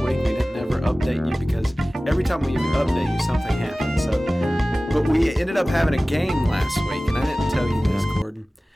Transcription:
Already playing: fretless electric bass F1, tine electric piano A3 C4 D4 F4 G4, violin D5
0.07 clean electric guitar D4, violin C5, closed hi-hat, low conga
0.25 kick, cross-stick, closed hi-hat
0.40 kick, cross-stick, closed hi-hat
0.54 tine electric piano A3 C4 D4 F4 A4, closed hi-hat
0.70 fretless electric bass F1, tine electric piano A#3 C4 D#4 F4 G4, cross-stick, closed hi-hat, low conga
0.86 clean electric guitar D#4, kick, closed hi-hat, high conga
1.01 fretless electric bass D#2, clean electric guitar D#4, kick, cross-stick, closed hi-hat
1.31 fretless electric bass F1, clean electric guitar G4, cross-stick, closed hi-hat
1.48 kick, closed hi-hat, high conga
1.63 kick, cross-stick, closed hi-hat, low conga
1.78 fretless electric bass F1, clean electric guitar F4, cross-stick, closed hi-hat, high conga
1.94 tine electric piano A#3 C4 D#4 F4 A#4, clean electric guitar D4, closed hi-hat, low conga
2.11 fretless electric bass F1, kick, cross-stick
2.25 clean electric guitar C4, kick, closed hi-hat
2.41 fretless electric bass F1, tine electric piano A#3 C4 D#4 F4 G4, cross-stick, closed hi-hat
2.55 fretless electric bass D#2, clean electric guitar D4, violin C6, closed hi-hat, low conga
2.73 kick, cross-stick, closed hi-hat
2.88 fretless electric bass F2, violin A#5, kick, cross-stick, closed hi-hat
3.03 fretless electric bass A1, violin G5, closed hi-hat
3.18 violin A#5, cross-stick, closed hi-hat, low conga
3.34 clean electric guitar D#4, kick, high conga
3.38 violin G5
3.48 fretless electric bass A#1, tine electric piano A#3 C4 D#4 F4 G#4, clean electric guitar F4, kick, cross-stick, closed hi-hat
3.52 violin F5
3.66 violin D#5, closed hi-hat
3.79 fretless electric bass D2, tine electric piano A#3 C4 D#4 F4 G#4, clean electric guitar G#4, violin F5, cross-stick, closed hi-hat
3.96 tine electric piano A#3 C4 D#4 F4 A#4, violin D#5, kick, high conga
4.12 violin C5, kick, cross-stick, closed hi-hat, low conga
4.27 fretless electric bass F2, clean electric guitar F4, cross-stick, closed hi-hat, high conga
4.41 tine electric piano A#3 C4 D#4 F4 G#4, clean electric guitar D4, violin G#4, closed hi-hat, low conga
4.59 fretless electric bass A#1, kick, cross-stick
4.72 tine electric piano A#3 C4 D#4 F4 A#4, clean electric guitar C4, kick, closed hi-hat
4.88 fretless electric bass G#1, tine electric piano A#3 C4 D#4 F4 G#4, cross-stick, closed hi-hat
5.05 clean electric guitar D4, closed hi-hat, low conga
5.22 kick, cross-stick, closed hi-hat
5.36 kick, cross-stick, closed hi-hat
5.51 tine electric piano A#3 C4 D#4 F4 G#4, closed hi-hat
5.65 fretless electric bass G1, tine electric piano A3 C4 D4 F4 G4, cross-stick, closed hi-hat, low conga
5.83 clean electric guitar D#4, kick, closed hi-hat, high conga
5.98 fretless electric bass F1, clean electric guitar G4, kick, cross-stick, closed hi-hat
6.29 fretless electric bass G1, clean electric guitar A4, violin A#5, cross-stick, closed hi-hat
6.45 violin C6, kick, closed hi-hat, high conga
6.60 kick, cross-stick, closed hi-hat, low conga
6.76 fretless electric bass G1, clean electric guitar F4, cross-stick, closed hi-hat, high conga
6.90 tine electric piano A3 C4 D4 F4 A4, clean electric guitar D4, muted fretless electric bass stroke, closed hi-hat, low conga
7.08 fretless electric bass G1, violin D6, kick, cross-stick
7.22 clean electric guitar C4, violin A#5, kick, snare
7.37 fretless electric bass G1, tine electric piano A3 C4 D4 F4 A4, snare
7.53 fretless electric bass F1, clean electric guitar D4, violin C6, high tom, low conga
7.70 violin A#5, high tom
7.85 fretless electric bass G2, violin C6, kick, mid tom
8.00 fretless electric bass G1, mid tom
8.15 floor tom, high conga, low conga

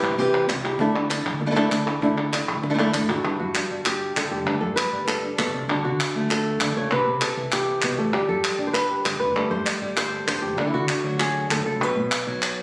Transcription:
Already playing: nylon-string guitar C3 E3 C4 E4 G4
0.02 fretless electric bass G2
0.10 fretless electric bass C2
0.18 nylon-string guitar C3 E3 C4 E4 G4
0.48 fretless electric bass C2, muted nylon-string guitar stroke, cajon slap, clap
0.64 nylon-string guitar C4 E4 G4
0.79 fretless electric bass D2, nylon-string guitar D3 A3 D4 E4 A4, cajon bass
0.94 nylon-string guitar D4 E4 A4, clap
1.10 nylon-string guitar D4 E4 A4, cajon slap, clap
1.25 fretless electric bass A1
1.33 fretless electric bass D2
1.41 muted nylon-string guitar stroke
1.46 nylon-string guitar A3 D4 E4 A4
1.51 nylon-string guitar A3 D4 E4 A4
1.55 nylon-string guitar D3 A3 D4 E4 A4
1.70 fretless electric bass D2, nylon-string guitar A3 D4 E4, cajon slap, clap
1.86 nylon-string guitar D4 E4 A4
2.02 fretless electric bass D2, nylon-string guitar D3 A3 D4 E4 A4, cajon bass
2.17 nylon-string guitar D4 E4 A4, clap
2.32 nylon-string guitar D4 E4 A4, cajon slap, clap
2.48 fretless electric bass A1
2.56 fretless electric bass D2
2.63 muted nylon-string guitar stroke, cajon slap
2.70 nylon-string guitar A3 D4 E4 A4
2.74 nylon-string guitar A3 D4 E4 A4
2.79 nylon-string guitar D3 A3 D4 E4 A4, cajon bass
2.94 fretless electric bass G#1, nylon-string guitar A3 D4 E4 A4, cajon bass, clap
3.09 nylon-string guitar D4 E4 F#4 A4, cajon bass, clap
3.23 fretless electric bass G1, nylon-string guitar G2 E4
3.39 fretless electric bass G2, nylon-string guitar F#4
3.55 nylon-string guitar D4, clap
3.71 fretless electric bass G1, nylon-string guitar G3
3.85 nylon-string guitar G4, clap
4.16 fretless electric bass G1, nylon-string guitar D3 A4, clap
4.31 fretless electric bass E1, nylon-string guitar G4
4.47 fretless electric bass G1, nylon-string guitar G2 A3 D4, clap
4.61 fretless electric bass G2, nylon-string guitar A4
4.76 nylon-string guitar B4, clap
4.92 fretless electric bass G1, nylon-string guitar G3
5.08 nylon-string guitar A4, clap
5.24 nylon-string guitar D4
5.38 fretless electric bass G1, nylon-string guitar B2 A4, clap
5.54 fretless electric bass C2, nylon-string guitar C3
5.69 fretless electric bass D2, nylon-string guitar D3 D4 F#4, clap
5.85 fretless electric bass D3, nylon-string guitar F#4
6.00 nylon-string guitar G#4, clap
6.16 fretless electric bass D2, nylon-string guitar A3
6.31 nylon-string guitar A4, clap
6.47 nylon-string guitar F#4
6.60 fretless electric bass D2, nylon-string guitar D3, clap
6.76 fretless electric bass C#2, nylon-string guitar C#3 C#5
6.91 fretless electric bass C2, nylon-string guitar C3 B4
7.06 fretless electric bass C3
7.21 nylon-string guitar A4, clap
7.37 fretless electric bass C2, nylon-string guitar E3
7.52 nylon-string guitar G4, clap
7.68 nylon-string guitar C4
7.82 fretless electric bass C2, nylon-string guitar B2, clap
7.98 fretless electric bass A1, nylon-string guitar A2 A4
8.13 fretless electric bass G1, nylon-string guitar G3 G4, clap
8.29 fretless electric bass G2, nylon-string guitar A4
8.44 clap
8.58 fretless electric bass G1, nylon-string guitar D4
8.67 nylon-string guitar C5
8.73 nylon-string guitar B4, clap
8.91 nylon-string guitar G4
9.05 fretless electric bass G1, nylon-string guitar D3 C5, clap
9.19 fretless electric bass E1, nylon-string guitar B4
9.35 fretless electric bass G1, nylon-string guitar G3 A3 A4, clap
9.50 fretless electric bass G2, nylon-string guitar C5
9.66 nylon-string guitar D5, clap
9.81 fretless electric bass G1, nylon-string guitar G3
9.97 nylon-string guitar C5, clap
10.13 nylon-string guitar A4
10.27 fretless electric bass G1, nylon-string guitar D3 C5, clap
10.42 fretless electric bass E1, nylon-string guitar G4
10.57 fretless electric bass D2, nylon-string guitar D3 D4 E4
10.67 nylon-string guitar E4
10.73 fretless electric bass D3, nylon-string guitar F#4
10.89 nylon-string guitar D4, clap
11.04 fretless electric bass D2, nylon-string guitar F#3
11.20 nylon-string guitar G#4, clap
11.50 fretless electric bass D2, nylon-string guitar A2 A4, clap
11.66 nylon-string guitar A4
11.81 fretless electric bass B1, nylon-string guitar B2 B4
11.96 fretless electric bass B2
12.11 clap
12.27 fretless electric bass B1, nylon-string guitar F#3
12.42 clap

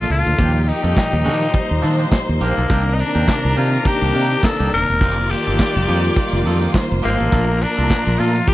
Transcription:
Already playing: string section A#2 A3 A#3 F4, violin section A4 A5
0.09 fingered electric bass C#2, tenor saxophone F4, muted clean electric guitar stroke, open hi-hat
0.26 fingered electric bass D2, muted clean electric guitar stroke, closed hi-hat
0.37 fingered electric bass D#2, clean electric guitar F3 A#3 D4 G4, string section F3 G3 D#4, violin section G4 G5, kick, closed hi-hat
0.55 muted clean electric guitar stroke
0.63 tenor saxophone F4, muted clean electric guitar stroke
0.68 tenor saxophone D#4, open hi-hat
0.83 fingered electric bass F2, clean electric guitar F3 A#3 D4 A4, closed hi-hat
0.96 kick, snare, clap, closed hi-hat
1.12 fingered electric bass D#2, muted clean electric guitar stroke
1.24 fingered electric bass D#3, clean electric guitar F3 A#3 D4 G4, open hi-hat
1.41 muted clean electric guitar stroke, closed hi-hat
1.53 violin section C5 C6, muted clean electric guitar stroke, kick, closed hi-hat
1.69 fingered electric bass D#2, muted clean electric guitar stroke
1.82 fingered electric bass D#3, clean electric guitar F3 A#3 D4 A4, open hi-hat
1.99 clean electric guitar F3 A#3 D4 G4, closed hi-hat
2.12 kick, snare, clap, closed hi-hat
2.28 fingered electric bass D#2, muted clean electric guitar stroke
2.40 fingered electric bass A#1, clean electric guitar F3 A#3 D4 G4, tenor saxophone A#3, open hi-hat
2.57 fingered electric bass B1, clean electric guitar F3 A#3 D4 A4, closed hi-hat
2.69 fingered electric bass C2, string section C3 D#3 A#3 D4, clean electric guitar D#3 A#3 D4 G4, violin section A#4 A#5, kick, closed hi-hat
2.85 muted clean electric guitar stroke
2.94 tenor saxophone D#4, muted clean electric guitar stroke
2.99 tenor saxophone D4, open hi-hat
3.15 fingered electric bass D#2, clean electric guitar D#3 A#3 D4 G4, closed hi-hat
3.27 kick, snare, clap, closed hi-hat
3.43 fingered electric bass C2, muted clean electric guitar stroke
3.56 fingered electric bass C3, clean electric guitar D#3 A#3 D4 G4, tenor saxophone F4, open hi-hat
3.72 muted clean electric guitar stroke, closed hi-hat
3.85 tenor saxophone G4, muted clean electric guitar stroke, kick, closed hi-hat
4.01 fingered electric bass C2, clean electric guitar D#3 A#3 D4 G4
4.14 fingered electric bass C3, clean electric guitar D#3 A#3 D4 G4, open hi-hat
4.31 muted clean electric guitar stroke, closed hi-hat
4.43 tenor saxophone A4, kick, snare, clap, closed hi-hat
4.60 fingered electric bass C2, clean electric guitar D#3 A#3 D4 G4
4.72 fingered electric bass D#1, tenor saxophone A#4, muted clean electric guitar stroke, open hi-hat
4.89 fingered electric bass E1, muted clean electric guitar stroke, closed hi-hat
5.01 fingered electric bass F1, string section D#3 G3 F4, clean electric guitar F3 A#3 D#4 G4, violin section D5 D6, kick, closed hi-hat
5.17 muted clean electric guitar stroke
5.30 tenor saxophone G4, muted clean electric guitar stroke, open hi-hat
5.46 fingered electric bass G1, clean electric guitar F3 A#3 D#4 A4, closed hi-hat
5.58 kick, snare, clap, closed hi-hat
5.75 fingered electric bass F1, muted clean electric guitar stroke
5.88 fingered electric bass F2, clean electric guitar F3 A#3 D#4 G4, open hi-hat
6.04 muted clean electric guitar stroke, closed hi-hat
6.16 muted clean electric guitar stroke, kick, closed hi-hat
6.33 fingered electric bass F1, muted clean electric guitar stroke
6.45 fingered electric bass F2, clean electric guitar F3 A#3 D#4 A4, open hi-hat
6.61 clean electric guitar F3 A#3 D#4 G4, closed hi-hat
6.74 violin section C5 C6, kick, snare, clap, closed hi-hat
6.91 fingered electric bass F1, muted clean electric guitar stroke
7.02 fingered electric bass G#1, clean electric guitar F3 A#3 D#4 G4, tenor saxophone A#3, open hi-hat
7.18 fingered electric bass A1, clean electric guitar F3 A#3 D#4 A4, closed hi-hat
7.32 fingered electric bass A#1, string section A#2 F3 F4, clean electric guitar A3 D4 F4 A4, violin section A#4 A#5, kick, closed hi-hat
7.48 muted clean electric guitar stroke
7.61 tenor saxophone D4, muted clean electric guitar stroke, open hi-hat
7.77 fingered electric bass C2, clean electric guitar A3 D4 F4 A4, closed hi-hat
7.89 kick, snare, clap, closed hi-hat
8.07 fingered electric bass A#1, muted clean electric guitar stroke
8.19 fingered electric bass A#2, clean electric guitar A3 D4 F4 A4, tenor saxophone F4, open hi-hat
8.35 muted clean electric guitar stroke, closed hi-hat
8.47 tenor saxophone G4, muted clean electric guitar stroke, kick, closed hi-hat

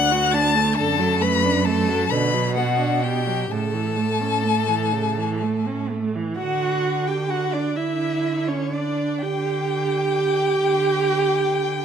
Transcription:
Already playing: cello D2, viola D4, violin F#5 F#6
0.11 viola F#4
0.32 viola D4, violin A5 A6
0.55 viola A3
0.75 cello F#2, viola D3, violin A4 A5
0.99 viola F#3
1.20 viola A3, violin B4 B5
1.43 viola D4
1.65 viola A3, violin A4 A5
1.89 viola F#3
2.10 cello B2, viola D3, violin B4 B5
2.34 viola F#3
2.56 viola B3, violin F#4 F#5
2.79 viola D4
3.04 viola B3, violin G4 G5
3.27 viola F#3
3.51 cello A2, viola C#3, violin A4 A5
3.73 viola E3
3.96 viola A3
4.22 viola C#4
4.45 viola A3
4.68 viola E3
4.93 viola C#3
5.18 viola E3
5.42 viola A3
5.67 viola C#4
5.90 viola A3
6.15 viola E3
6.37 cello D3, viola F#4, violin F#5
7.07 viola G4, violin G5
7.30 viola F#4, violin F#5
7.53 viola D4, violin D5
7.76 cello D3, viola E4, violin E5
8.48 viola C#4, violin C#5
8.73 viola D4, violin D5
9.22 cello D3, viola G4, violin G5
10.58 cello D3

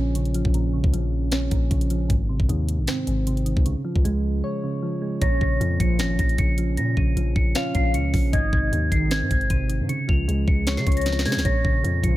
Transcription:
Already playing: 808-style bass A#1, synth keys A#2 C#3 F3 C#4
0.15 synth keys C#3, closed hi-hat
0.25 closed hi-hat
0.34 synth keys F3, closed hi-hat
0.45 808-style bass A#1, kick
0.54 synth keys A#2, closed hi-hat
0.73 synth keys C#3
0.84 808-style bass C#2, kick
0.93 808-style bass A#1, synth keys F3, closed hi-hat
1.32 synth keys C#4, finger snap, snare, closed hi-hat
1.51 808-style bass A#1, synth keys A#2, kick, closed hi-hat
1.70 808-style bass A#1, synth keys C#3, kick, closed hi-hat
1.81 closed hi-hat
1.90 synth keys F3, closed hi-hat
2.09 808-style bass G#1, synth keys G#2, kick, closed hi-hat
2.29 synth keys C3
2.40 808-style bass G#1, kick
2.49 808-style bass D#2, synth keys D#3, closed hi-hat
2.69 closed hi-hat
2.79 808-style bass A#1
2.87 synth keys C4, finger snap, snare, closed hi-hat
3.07 808-style bass G#1, synth keys G#2, closed hi-hat
3.27 synth keys C3, closed hi-hat
3.37 closed hi-hat
3.46 synth keys D#3, closed hi-hat
3.57 808-style bass C#2, kick
3.66 synth keys C#3, closed hi-hat
3.85 synth keys F3
3.96 808-style bass C#2, kick
4.05 808-style bass C#2, synth keys G#3, closed hi-hat
4.44 synth keys C#5
4.64 synth keys C#3
4.83 synth keys F3
5.02 synth keys G#3
5.21 808-style bass A#1, synth keys A#2, soft synth lead C#5, celesta A#6, kick, closed hi-hat
5.41 808-style bass A#1, synth keys C#3, celesta A#6, kick
5.60 808-style bass F2, synth keys F3, closed hi-hat
5.80 808-style bass A#1, analog polysynth C#2 A#2 F3, celesta C#7, kick, closed hi-hat
5.99 808-style bass G#1, synth keys C#4, celesta A#6, finger snap, snare, closed hi-hat
6.18 808-style bass A#1, synth keys A#2, celesta A#6, kick, closed hi-hat
6.29 closed hi-hat
6.38 808-style bass A#1, synth keys C#3, celesta C#7, kick, closed hi-hat
6.58 synth keys F3, closed hi-hat
6.77 808-style bass A#2, synth keys A#2, celesta A#6, closed hi-hat
6.97 808-style bass A#1, synth keys C#3, celesta D#7, kick
7.16 808-style bass A#1, synth keys F3, closed hi-hat
7.36 808-style bass A#1, celesta C#7, kick
7.55 synth keys C#4, soft synth lead F5, celesta F7, finger snap, snare, closed hi-hat
7.75 808-style bass A#1, synth keys A#2, celesta C7, kick, closed hi-hat
7.94 808-style bass C#2, synth keys C#3, celesta C#7, closed hi-hat
8.14 808-style bass A#1, synth keys F3, kick, open hi-hat
8.32 808-style bass G#1, synth keys G#2, soft synth lead D#5, celesta G#6, kick, closed hi-hat
8.53 808-style bass G#1, synth keys C3, celesta G#6, kick
8.72 808-style bass D#2, synth keys D#3, closed hi-hat
8.92 808-style bass G#1, analog polysynth C2 G#2 D#3, celesta C7, kick, closed hi-hat
9.11 synth keys C4, celesta G#6, finger snap, snare, closed hi-hat
9.22 808-style bass G#2
9.31 808-style bass G#1, synth keys G#2, celesta G#6, kick, closed hi-hat
9.41 closed hi-hat
9.50 808-style bass G#1, synth keys C3, celesta D#7, kick, closed hi-hat
9.69 synth keys D#3, closed hi-hat
9.80 808-style bass G#2
9.89 synth keys C#3, celesta C#7, closed hi-hat
10.08 808-style bass C#2, synth keys F3, celesta F7, kick
10.28 808-style bass C#2, synth keys G#3, closed hi-hat
10.48 808-style bass C#2, celesta C#7, kick
10.67 synth keys C#5, finger snap, snare, closed hi-hat
10.77 808-style bass C#3, celesta C7, snare
10.87 808-style bass C#2, synth keys C#3, soft synth lead C#5, kick, closed hi-hat
10.92 closed hi-hat
10.97 celesta A#6, closed hi-hat
11.01 closed hi-hat
11.06 synth keys F3, snare, closed hi-hat
11.13 snare
11.19 snare
11.25 808-style bass C#3, synth keys G#3, celesta G#6, snare, open hi-hat
11.32 808-style bass C#2, snare
11.39 snare
11.45 808-style bass A#1, synth keys A#2, soft synth lead C#5, celesta A#6, kick, closed hi-hat
11.65 808-style bass A#1, synth keys C#3, celesta A#6, kick
11.84 808-style bass F2, synth keys F3, closed hi-hat
12.03 808-style bass A#1, analog polysynth C#2 A#2 F3, celesta C#7, kick, closed hi-hat

